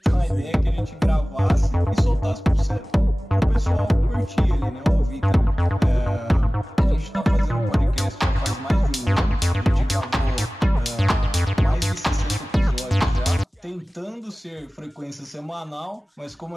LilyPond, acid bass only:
\new Staff \with { instrumentName = "Acid bass" } { \clef bass \time 4/4 \key g \phrygian \tempo 4 = 125 g,16 d16 g,16 r16 f,16 g,16 aes,16 r16 g16 aes,16 r16 g,16 f,16 g,16 f,16 g,16 | g,16 d16 g,16 r16 f,16 g,16 aes,16 r16 g16 aes,16 r16 g,16 f,16 g,16 f,16 g,16 | g,16 d16 g,16 r16 f,16 g,16 aes,16 r16 g16 aes,16 r16 g,16 f,16 g,16 f,16 g,16 | g,16 d16 g,16 r16 f,16 g,16 aes,16 r16 g16 aes,16 r16 g16 g16 g16 bes,16 g,16 |
g,16 d16 g,16 r16 f,16 g,16 aes,16 r16 g16 aes,16 r16 g,16 f,16 g,16 f,16 g,16 | g,16 d16 g,16 r16 f,16 g,16 aes,16 r16 g16 aes,16 r16 g,16 f,16 g,16 f,16 g,16 | g,16 d16 g,16 r16 f,16 g,16 aes,16 r16 g16 aes,16 r16 g,16 f,16 g,16 f,16 g,16 | }